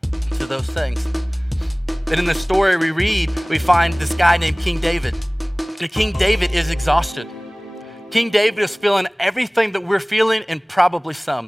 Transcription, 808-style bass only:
\new Staff \with { instrumentName = "808-style bass" } { \clef bass \time 4/4 \key a \dorian \tempo 4 = 162 a,,4 r4 b,,2 | a,,8 e,,2~ e,,8 r4 | b,,4 r4 d,2 | b,,8 fis,,2~ fis,,8 r4 |
a,,8 a,,2~ a,,8 r4 | r1 | }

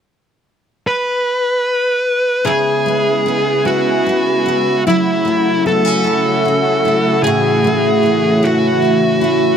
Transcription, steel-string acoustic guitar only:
\new Staff \with { instrumentName = "Steel-string acoustic guitar" } { \time 6/8 \key cis \minor \tempo 4. = 50 r2. | <cis e'>8 gis8 b8 e'8 b8 e'8 | <fis e'>8 a8 b16 cis'16 e'8 cis'8 e'8 | <a, e'>8 a8 cis'8 e'8 cis'8 e'8 | }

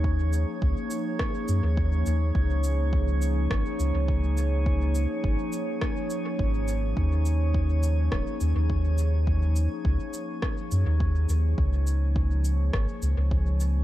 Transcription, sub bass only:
\new Staff \with { instrumentName = "Sub bass" } { \clef bass \time 4/4 \key des \major \tempo 4 = 104 ees,8. r16 des,16 r4 r16 ges,16 ees,8. ees,8 | des,2 aes,,16 r16 des,16 des,4~ des,16~ | des,8. r16 aes,,16 r4. r16 aes,,4 | ees,2 ees,,16 r16 ees,16 ees,4~ ees,16~ |
ees,8. r16 des,16 r4 r16 ges,16 ees,8. ees,8 | des,2 aes,,16 r16 des,16 des,4~ des,16 | }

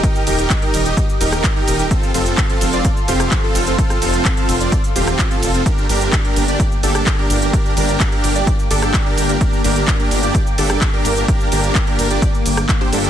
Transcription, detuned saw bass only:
\new Staff \with { instrumentName = "Detuned saw bass" } { \clef bass \time 4/4 \key g \minor \tempo 4 = 128 r8 ees,,8 r8 ees,,8 r8 ees,,8 r8 ees,,8 | r8 f,,8 r8 f,,8 r8 f,,8 r8 f,,8 | r8 f,,8 r8 f,,8 r8 ees,,8 r8 f,,8 | r8 g,,8 r8 g,,8 r8 g,,8 r8 g,,8 |
r8 g,,8 r8 g,,8 r8 g,,8 r8 g,,8 | r8 g,,8 r8 g,,8 r8 g,,8 r8 g,,8 | r8 g,,8 r8 g,,8 r8 g,,8 r8 g,,8 | }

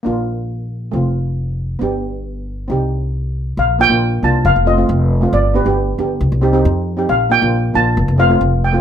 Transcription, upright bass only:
\new Staff \with { instrumentName = "Upright bass" } { \clef bass \time 4/4 \key bes \major \tempo 4 = 136 bes,,2 f,,2 | g,,2 c,2 | bes,,8. bes,,8. c,8 f,,16 f,,8. f,,4 | g,,8. g,,8. g,,8 c,16 c,8. f,4 |
bes,,8. bes,,8. bes,,8 f,,16 f,,8. f,,4 | }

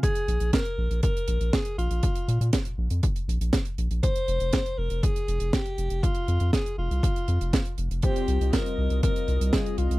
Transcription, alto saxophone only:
\new Staff \with { instrumentName = "Alto saxophone" } { \time 4/4 \key bes \dorian \tempo 4 = 120 aes'4 bes'4 bes'4 aes'8 f'8~ | f'4 r2. | c''4. bes'8 aes'4 g'4 | f'4 aes'8 f'2 r8 |
g'4 bes'4 bes'4 aes'8 f'8 | }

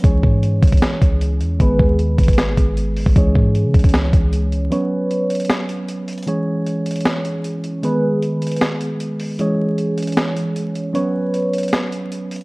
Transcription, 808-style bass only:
\new Staff \with { instrumentName = "808-style bass" } { \clef bass \time 4/4 \key cis \minor \tempo 4 = 154 cis,8 gis,4 cis,8 r8 cis,4 e,8 | gis,,8 dis,4 gis,,4 gis,,4~ gis,,16 gis,,16 | cis,8 gis,8. cis16 cis,16 cis,8. cis,4. | r1 |
r1 | r1 | r1 | r1 | }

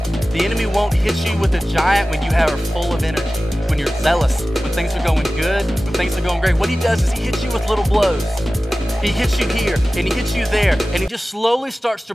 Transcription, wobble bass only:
\new Staff \with { instrumentName = "Wobble bass" } { \clef bass \time 4/4 \key c \mixolydian \tempo 4 = 173 a,,8 a,,2~ a,,8 e,4 | a,,8 a,,2~ a,,8 a,,4~ | a,,8 a,,4. a,,2 | a,,8 a,,2~ a,,8 a,,4~ |
a,,8 a,,2~ a,,8 e,4 | a,,8 a,,2~ a,,8 a,,4~ | a,,8 a,,4. a,,8 a,,4. | a,,8 a,,2~ a,,8 a,,4 | }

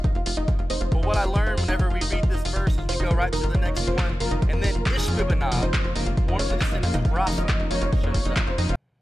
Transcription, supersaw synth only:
\new Staff \with { instrumentName = "Supersaw synth" } { \time 4/4 \key bes \dorian \tempo 4 = 137 f''8 r16 ees''8 r16 c''8 r16 c''8. r16 c''16 r16 f''16~ | f''8 r16 ees''8. r4 c''16 r16 bes'16 r16 bes'16 r16 | des''8 r16 c''8 r16 bes'8 r16 bes'8. r16 aes'16 r16 des''16~ | des''8 r16 c''8. r4 des''16 r16 ees''16 r16 f''16 r16 |
f''8 r16 ees''8 r16 des''8 r16 des''8. r16 c''16 r16 f''16 | }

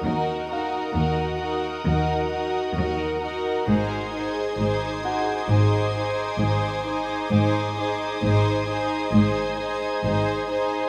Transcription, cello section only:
\new Staff \with { instrumentName = "Cello section" } { \clef bass \time 4/4 \key aes \mixolydian \tempo 4 = 66 ees,4 ees,4 ees,4 ees,4 | aes,4 aes,4 aes,4 aes,4 | aes,4 aes,4 aes,4 aes,4 | }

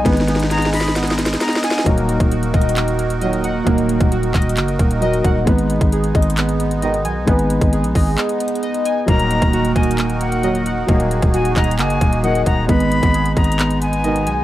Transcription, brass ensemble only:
\new Staff \with { instrumentName = "Brass ensemble" } { \clef bass \time 4/4 \key ees \minor \tempo 4 = 133 r1 | r2. <bes, ees ges>8. r16 | r1 | r2. <aes, ces ees>8. r16 |
r1 | r2. <bes, ees ges>8. r16 | r1 | r2. <aes, ces ees>8. r16 | }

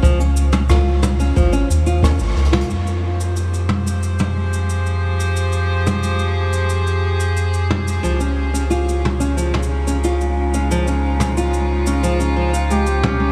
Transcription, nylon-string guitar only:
\new Staff \with { instrumentName = "Nylon-string guitar" } { \time 4/4 \key f \minor \tempo 4 = 90 f16 des'8 des'16 f'8. des'16 f16 des'16 r16 f'16 des'16 r8 f'16 | r1 | r1 | f16 des'8 des'16 f'8. des'16 f16 des'8 des'16 f'8. des'16 |
f16 des'8 des'16 f'8. des'16 f16 des'16 f16 f''16 aes16 r16 des'16 des'16 | }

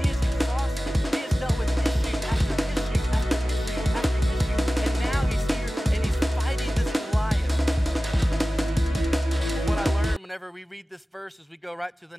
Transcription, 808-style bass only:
\new Staff \with { instrumentName = "808-style bass" } { \clef bass \time 4/4 \key b \mixolydian \tempo 4 = 165 b,,4.~ b,,16 fis,,8. r4 fis,,8 | b,,4.~ b,,16 fis,,8. fis,,4. | b,,4.~ b,,16 fis,,8. r8 b,,4 | b,,4.~ b,,16 fis,,16 fis,,4. r8 |
cis,4.~ cis,16 gis,,8. r4 gis,,8 | cis,4.~ cis,16 gis,,8. gis,,4. | cis,4.~ cis,16 gis,,8. r8 cis,4 | }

